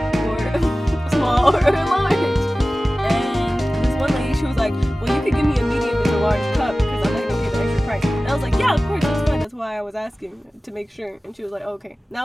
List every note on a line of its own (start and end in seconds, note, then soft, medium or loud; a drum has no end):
0.00 0.12 G1 medium
0.00 0.10 A#3 loud
0.00 0.63 D#4 medium
0.00 0.10 A#4 loud
0.00 9.45 D#5 medium
0.00 1.58 A#5 medium
0.12 0.35 G#1 medium
0.12 0.32 G#3 medium
0.12 0.46 A#3 medium
0.12 0.25 D#4 medium
0.12 0.47 D#4 medium
0.12 0.47 F4 medium
0.12 0.33 G#4 loud
0.12 0.26 G#4 medium
0.12 0.26 A#4 medium
0.12 finger snap medium
0.12 snare loud
0.12 closed hi-hat medium
0.37 0.64 A#1 medium
0.37 0.57 G3 loud
0.37 0.57 D#4 medium
0.37 0.58 G4 loud
0.37 closed hi-hat medium
0.62 0.84 G#2 loud
0.62 1.33 D#3 medium
0.62 0.96 A#3 medium
0.62 1.33 D#4 loud
0.62 0.96 D#4 medium
0.62 1.09 F4 medium
0.62 0.97 G4 medium
0.62 kick loud
0.62 closed hi-hat medium
0.87 1.09 D#2 loud
0.87 kick medium
0.87 closed hi-hat medium
1.11 1.34 G#1 loud
1.11 1.45 A#3 medium
1.11 1.40 D4 loud
1.11 1.30 D#4 medium
1.11 1.24 D#4 medium
1.11 1.45 D#4 medium
1.11 1.46 F4 medium
1.11 1.25 G#4 medium
1.11 1.25 A#4 loud
1.11 finger snap loud
1.11 snare loud
1.11 closed hi-hat medium
1.25 closed hi-hat soft
1.36 1.59 F#1 medium
1.36 1.55 D#4 medium
1.36 1.64 F4 medium
1.36 kick loud
1.36 open hi-hat medium
1.49 snare soft
1.60 1.83 G1 medium
1.60 1.94 C4 medium
1.60 1.94 D#4 medium
1.60 1.95 G4 medium
1.60 2.10 G4 loud
1.60 3.57 G5 medium
1.60 5.53 C6 medium
1.60 kick loud
1.60 closed hi-hat medium
1.75 snare soft
1.86 2.05 A#3 medium
1.86 closed hi-hat medium
1.98 2.09 G1 medium
2.10 2.32 G2 medium
2.10 2.43 C4 medium
2.10 2.57 C4 medium
2.10 2.23 D#4 medium
2.10 2.44 D#4 medium
2.10 2.23 G4 medium
2.10 2.44 G4 medium
2.10 2.51 A#4 loud
2.10 2.24 C5 loud
2.10 finger snap medium
2.10 snare loud
2.10 closed hi-hat medium
2.36 2.57 G2 loud
2.36 kick medium
2.36 closed hi-hat medium
2.48 closed hi-hat soft
2.55 2.93 C4 medium
2.55 2.62 G4 medium
2.60 2.93 D#4 medium
2.60 3.07 F4 medium
2.60 2.97 G#4 loud
2.60 2.93 A#4 medium
2.60 kick loud
2.60 closed hi-hat loud
2.72 muted fingered electric bass stroke soft
2.85 3.17 G1 medium
2.85 kick medium
2.85 closed hi-hat medium
2.98 3.36 G4 medium
3.09 3.42 C4 medium
3.09 3.22 D#4 loud
3.09 3.43 D#4 medium
3.09 3.43 F4 medium
3.09 3.22 G4 medium
3.09 3.23 C5 loud
3.09 finger snap medium
3.09 snare loud
3.09 closed hi-hat loud
3.22 closed hi-hat medium
3.34 3.45 G#1 medium
3.34 3.53 D#4 medium
3.34 3.61 F4 medium
3.34 closed hi-hat medium
3.47 3.58 F#1 medium
3.47 snare soft
3.59 3.91 G1 loud
3.59 3.78 C4 medium
3.59 3.92 C4 medium
3.59 3.92 D#4 medium
3.59 4.58 D#4 medium
3.59 3.93 G4 medium
3.59 5.54 F5 medium
3.59 closed hi-hat medium
3.73 snare soft
3.83 4.02 C4 medium
3.83 kick medium
3.83 closed hi-hat medium
3.96 4.07 F1 medium
4.08 4.30 G1 medium
4.08 4.41 C4 medium
4.08 4.20 D#4 medium
4.08 4.42 D#4 medium
4.08 4.21 G4 medium
4.08 4.42 G4 medium
4.08 4.21 C5 medium
4.08 finger snap loud
4.08 snare loud
4.08 closed hi-hat medium
4.33 4.55 C2 medium
4.33 4.52 D#4 medium
4.33 kick medium
4.33 closed hi-hat medium
4.57 4.90 C4 loud
4.57 4.91 D#4 medium
4.57 5.04 F4 medium
4.57 4.91 G4 loud
4.57 kick medium
4.57 closed hi-hat loud
4.69 4.80 G2 medium
4.83 4.93 D#2 loud
4.83 kick medium
4.83 closed hi-hat medium
4.94 5.05 G1 medium
5.06 5.17 C2 medium
5.06 5.40 C4 medium
5.06 5.19 D#4 medium
5.06 5.26 D#4 medium
5.06 5.40 D#4 medium
5.06 5.19 G4 loud
5.06 5.20 G4 medium
5.06 5.41 G4 medium
5.06 5.20 C5 loud
5.06 finger snap loud
5.06 snare medium
5.31 5.42 A#1 medium
5.31 5.51 D#4 medium
5.31 5.60 G4 medium
5.31 mid tom loud
5.43 5.54 G#1 medium
5.43 floor tom medium
5.55 5.78 G#1 medium
5.55 5.89 A#3 medium
5.55 6.02 A#3 loud
5.55 5.89 D#4 medium
5.55 5.90 G#4 medium
5.55 6.03 A#4 loud
5.55 6.07 A#4 loud
5.55 9.45 A#5 medium
5.55 kick loud
5.55 closed hi-hat medium
5.70 snare soft
5.81 6.00 A#3 medium
5.81 closed hi-hat medium
5.93 6.04 G#1 medium
6.05 6.27 D#2 medium
6.05 6.25 G#3 medium
6.05 6.38 A#3 medium
6.05 6.18 A#3 medium
6.05 6.52 C4 medium
6.05 6.18 D#4 medium
6.05 6.39 D#4 medium
6.05 6.25 G#4 medium
6.05 6.19 G#4 medium
6.05 6.40 G#4 medium
6.05 6.34 A#4 loud
6.05 finger snap loud
6.05 snare loud
6.05 closed hi-hat medium
6.29 6.52 G#2 loud
6.29 6.49 G3 loud
6.29 6.49 G4 loud
6.29 6.59 C5 loud
6.29 kick medium
6.29 closed hi-hat medium
6.43 closed hi-hat soft
6.53 7.00 G#3 loud
6.53 6.88 A#3 medium
6.53 6.88 D#4 medium
6.53 7.02 D#4 medium
6.53 7.00 G#4 loud
6.53 6.88 A#4 medium
6.53 kick loud
6.53 closed hi-hat loud
6.57 6.83 A#4 medium
6.68 muted fingered electric bass stroke soft
6.80 7.12 G#1 medium
6.80 7.08 G#4 medium
6.80 kick medium
6.80 closed hi-hat medium
7.04 7.16 A#3 medium
7.04 7.38 A#3 medium
7.04 7.17 D#4 medium
7.04 7.38 D#4 medium
7.04 7.17 G#4 medium
7.04 7.38 G#4 medium
7.04 7.33 C5 loud
7.04 finger snap loud
7.04 snare loud
7.04 closed hi-hat loud
7.17 closed hi-hat medium
7.29 7.40 A#1 medium
7.29 7.48 C4 medium
7.29 7.80 A#4 medium
7.29 open hi-hat medium
7.41 7.52 G1 medium
7.41 snare soft
7.53 7.86 G#1 loud
7.53 7.86 A#3 medium
7.53 8.00 A#3 loud
7.53 7.72 A#3 medium
7.53 7.87 D#4 medium
7.53 7.87 G#4 medium
7.53 8.00 A#4 loud
7.53 closed hi-hat medium
7.78 7.97 C4 medium
7.78 kick medium
7.78 closed hi-hat medium
7.92 8.02 G1 medium
8.02 8.25 G#1 medium
8.02 8.23 G#3 medium
8.02 8.15 A#3 medium
8.02 8.36 A#3 medium
8.02 8.15 D#4 medium
8.02 8.36 D#4 medium
8.02 8.23 G#4 loud
8.02 8.16 G#4 medium
8.02 8.37 G#4 loud
8.02 finger snap medium
8.02 snare loud
8.02 closed hi-hat medium
8.26 8.54 A#1 loud
8.26 8.46 G3 loud
8.26 8.46 D#4 medium
8.26 8.47 G4 loud
8.26 closed hi-hat medium
8.41 closed hi-hat soft
8.51 8.74 G#2 loud
8.51 9.22 D#3 medium
8.51 8.85 A#3 medium
8.51 9.22 D#4 loud
8.51 8.86 D#4 medium
8.51 8.99 F4 medium
8.51 8.86 G4 loud
8.51 kick loud
8.51 closed hi-hat loud
8.77 8.99 D#2 loud
8.77 kick medium
8.77 closed hi-hat medium
9.01 9.24 G#1 loud
9.01 9.34 A#3 medium
9.01 9.14 A#3 medium
9.01 9.30 D4 loud
9.01 9.20 D#4 medium
9.01 9.14 D#4 loud
9.01 9.35 D#4 medium
9.01 9.14 G#4 loud
9.01 9.35 G#4 medium
9.01 finger snap medium
9.01 snare loud
9.01 closed hi-hat loud
9.14 closed hi-hat medium
9.26 9.45 F#1 medium
9.26 9.45 D#4 medium
9.26 kick loud
9.26 closed hi-hat medium
9.39 snare soft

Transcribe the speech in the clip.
or small or large. And this one lady, she was like, "Well, you could give me a medium and a large cup because I'm not gonna pay the extra price." And I was like, "Yeah, of course, that's fine. That's why I was asking to make sure." And she was like, "Okay." And I